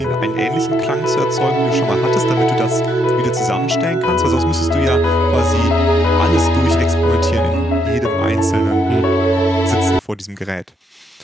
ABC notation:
X:1
M:6/4
L:1/8
Q:1/4=180
K:E
V:1 name="Grand piano"
B z f z e z B z f z e z | B z f z e z B z f z e z | B z g z e z B z g z e z | B z g z e z B z g z e z |
c z a z f z c z a z f z |]
V:2 name="Clarinet"
A A A A A A A A A A A A | A A A A A A A A A A A z | G G G G G G G G G G G G | G G G G G G G G G G G z |
A A A A A A A A A A A A |]
V:3 name="String section"
[EA]12- | [EA]8- [EA]3 z | [DG]12- | [DG]8- [DG]3 z |
[EA]12 |]
V:4 name="Vibraphone"
z E z E z F z B z C z F | z E z E z F z B z C z F | z E z E z G z c z C z G | z E z E z G z c z C z G |
z E z E z F z c z C z F |]
V:5 name="Bass clarinet" clef=bass
B,,12- | B,,12 | E,,12- | E,,12 |
F,,12 |]